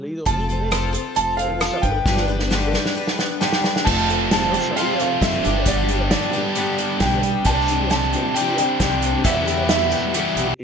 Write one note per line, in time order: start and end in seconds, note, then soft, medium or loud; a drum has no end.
0.25 0.95 F1 medium
0.25 0.49 F3 medium
0.25 0.49 C4 medium
0.25 0.49 F4 medium
0.25 0.48 A4 medium
0.25 1.12 A5 medium
0.25 kick medium
0.25 closed hi-hat medium
0.49 0.70 C4 soft
0.49 0.71 F4 soft
0.49 0.71 A4 soft
0.49 closed hi-hat medium
0.71 0.94 F3 medium
0.71 0.94 C4 medium
0.71 0.93 F4 medium
0.71 0.92 A4 medium
0.71 cross-stick medium
0.71 closed hi-hat medium
0.93 1.15 C4 soft
0.93 1.15 F4 soft
0.93 1.15 A4 soft
0.93 closed hi-hat soft
1.15 1.68 F1 medium
1.15 1.38 F3 soft
1.15 1.38 C4 soft
1.15 1.37 F4 medium
1.15 1.36 A4 medium
1.15 1.37 A5 medium
1.15 closed hi-hat medium
1.37 1.60 C4 soft
1.37 1.61 F4 soft
1.37 1.61 A4 soft
1.37 1.84 F5 medium
1.37 closed hi-hat medium
1.60 1.84 F3 medium
1.60 1.84 C4 medium
1.60 1.84 F4 medium
1.60 1.83 A4 medium
1.60 cross-stick medium
1.60 closed hi-hat medium
1.82 2.01 G1 medium
1.82 2.06 G3 soft
1.82 2.06 B3 soft
1.82 2.06 D4 soft
1.82 2.06 B4 soft
1.82 3.14 G5 medium
1.82 kick medium
1.82 closed hi-hat medium
2.06 2.74 G1 medium
2.06 2.29 G2 medium
2.06 2.29 D3 medium
2.06 2.29 G3 medium
2.06 2.28 B3 medium
2.06 2.28 D4 medium
2.06 2.27 B4 medium
2.06 kick loud
2.06 snare soft
2.17 snare soft
2.28 2.51 G3 soft
2.28 2.50 B3 soft
2.28 2.50 D4 soft
2.28 2.51 B4 soft
2.39 snare soft
2.50 2.73 G2 medium
2.50 2.74 D3 medium
2.50 2.74 G3 medium
2.50 2.74 B3 medium
2.50 2.73 D4 medium
2.50 2.72 B4 medium
2.50 snare medium
2.73 2.94 G3 soft
2.73 2.95 B3 soft
2.73 2.95 D4 soft
2.73 2.96 B4 soft
2.73 snare medium
2.86 snare medium
2.95 3.18 G3 medium
2.95 3.19 B3 medium
2.95 3.18 D4 medium
2.95 3.17 B4 medium
3.07 snare medium
3.18 3.40 G3 soft
3.18 3.41 B3 soft
3.18 3.41 D4 soft
3.18 3.41 B4 soft
3.18 snare medium
3.40 3.64 G2 medium
3.40 3.64 D3 medium
3.40 3.64 G3 medium
3.40 3.64 B3 medium
3.40 3.64 D4 medium
3.40 3.63 B4 medium
3.40 3.83 G5 medium
3.40 snare medium
3.53 snare medium
3.64 3.86 G3 soft
3.64 3.87 B3 soft
3.64 3.87 D4 soft
3.64 3.86 B4 soft
3.64 snare medium
3.76 snare medium
3.85 4.55 F1 medium
3.85 4.74 F2 medium
3.85 4.75 C3 medium
3.85 4.09 F3 medium
3.85 4.75 A3 medium
3.85 4.09 C4 medium
3.85 4.09 F4 medium
3.85 4.08 A4 medium
3.85 4.31 A5 medium
3.85 kick loud
3.85 crash medium
4.09 4.32 C4 soft
4.09 4.32 F4 soft
4.09 4.32 A4 medium
4.09 closed hi-hat medium
4.31 4.54 F3 medium
4.31 4.55 C4 medium
4.31 4.55 F4 medium
4.31 4.54 A4 medium
4.31 4.78 A5 medium
4.31 snare loud
4.31 closed hi-hat medium
4.54 4.77 C4 soft
4.54 4.77 F4 soft
4.54 4.77 A4 soft
4.54 closed hi-hat medium
4.76 5.42 F2 medium
4.76 5.43 C3 medium
4.76 5.00 F3 medium
4.76 5.43 A3 medium
4.76 5.00 C4 medium
4.76 5.00 F4 medium
4.76 4.98 A4 medium
4.76 5.23 F5 medium
4.76 closed hi-hat medium
4.99 5.22 C4 soft
4.99 5.22 F4 soft
4.99 5.22 A4 soft
4.99 closed hi-hat medium
5.22 5.39 F#1 medium
5.22 5.44 F3 medium
5.22 5.45 C4 medium
5.22 5.45 F4 medium
5.22 5.44 A4 medium
5.22 5.64 E5 medium
5.22 kick medium
5.22 snare medium
5.22 closed hi-hat medium
5.43 6.13 G1 medium
5.43 6.32 G2 medium
5.43 6.32 D3 medium
5.43 5.66 B3 soft
5.43 5.67 D4 soft
5.43 5.66 G4 soft
5.43 closed hi-hat medium
5.47 5.66 G3 soft
5.66 5.89 G2 medium
5.66 5.89 D3 medium
5.66 5.89 G3 medium
5.66 5.89 B3 medium
5.66 5.88 D4 medium
5.66 5.88 G4 medium
5.66 6.09 D5 medium
5.66 kick loud
5.66 closed hi-hat medium
5.89 6.10 G3 soft
5.89 6.11 B3 soft
5.89 6.11 D4 soft
5.89 6.11 G4 soft
5.89 closed hi-hat medium
6.11 6.34 G3 medium
6.11 6.34 B3 medium
6.11 6.33 D4 medium
6.11 6.32 G4 medium
6.11 7.03 D5 medium
6.11 snare loud
6.11 closed hi-hat medium
6.33 7.23 G2 medium
6.33 7.23 D3 medium
6.33 6.55 G3 soft
6.33 6.55 B3 soft
6.33 6.56 D4 soft
6.33 6.56 G4 soft
6.33 closed hi-hat soft
6.55 6.78 G2 medium
6.55 6.78 D3 medium
6.55 6.79 G3 medium
6.55 6.78 B3 medium
6.55 6.77 D4 medium
6.55 6.77 G4 medium
6.55 closed hi-hat medium
6.78 6.99 G3 soft
6.78 6.99 B3 soft
6.78 7.00 D4 medium
6.78 7.01 G4 medium
6.78 closed hi-hat medium
7.00 7.35 B1 medium
7.00 7.23 G3 medium
7.00 7.23 B3 medium
7.00 7.23 D4 medium
7.00 7.22 G4 medium
7.00 7.47 G5 medium
7.00 kick medium
7.00 snare medium
7.00 closed hi-hat medium
7.23 7.45 G3 soft
7.23 7.46 B3 soft
7.23 7.46 D4 soft
7.23 7.46 G4 medium
7.23 closed hi-hat medium
7.45 8.14 C2 medium
7.45 7.68 C3 medium
7.45 7.69 G3 medium
7.45 7.69 C4 medium
7.45 7.69 D4 medium
7.45 7.68 G4 medium
7.45 7.88 A5 medium
7.45 kick loud
7.45 closed hi-hat medium
7.68 7.89 C4 soft
7.68 7.90 D4 soft
7.68 7.90 G4 soft
7.68 closed hi-hat medium
7.90 8.13 G3 medium
7.90 8.13 C4 medium
7.90 8.12 D4 medium
7.90 8.12 G4 medium
7.90 8.37 A5 medium
7.90 snare loud
7.90 closed hi-hat medium
8.13 8.35 C4 soft
8.13 8.35 D4 soft
8.13 8.35 G4 soft
8.13 closed hi-hat soft
8.34 8.58 C3 medium
8.34 8.58 G3 medium
8.34 8.58 C4 medium
8.34 8.58 D4 medium
8.34 8.57 G4 medium
8.34 8.78 G5 medium
8.34 closed hi-hat medium
8.58 8.80 C4 soft
8.58 8.81 D4 soft
8.58 8.80 G4 soft
8.58 closed hi-hat medium
8.80 9.14 C2 medium
8.80 9.03 G3 medium
8.80 9.03 C4 medium
8.80 9.02 D4 medium
8.80 9.01 G4 medium
8.80 9.26 G5 medium
8.80 kick medium
8.80 snare medium
8.80 closed hi-hat medium
9.02 9.24 C4 soft
9.02 9.25 D4 soft
9.02 9.24 G4 medium
9.02 closed hi-hat medium
9.24 10.12 E2 medium
9.24 9.93 E2 medium
9.24 10.13 B2 medium
9.24 9.47 E3 medium
9.24 9.47 G3 medium
9.24 9.47 B3 medium
9.24 10.14 E4 medium
9.24 9.46 F#4 medium
9.24 9.45 G4 medium
9.24 9.67 E5 medium
9.24 kick loud
9.24 closed hi-hat medium
9.46 9.68 B3 soft
9.46 9.69 F#4 soft
9.46 9.69 G4 soft
9.46 closed hi-hat medium
9.68 9.91 G3 medium
9.68 9.92 B3 medium
9.68 9.91 F#4 soft
9.68 9.90 G4 medium
9.68 10.54 E5 medium
9.68 snare loud
9.68 closed hi-hat medium
9.92 10.14 B3 soft
9.92 10.14 F#4 soft
9.92 10.14 G4 soft
9.92 closed hi-hat soft
10.13 10.54 E2 medium
10.13 10.54 B2 medium
10.13 10.37 E3 medium
10.13 10.37 G3 medium
10.13 10.37 B3 medium
10.13 10.54 E4 medium
10.13 10.37 F#4 medium
10.13 10.36 G4 medium
10.13 closed hi-hat medium
10.36 10.54 B1 medium
10.36 10.54 B3 soft
10.36 10.54 F#4 medium
10.36 10.54 G4 medium
10.36 closed hi-hat medium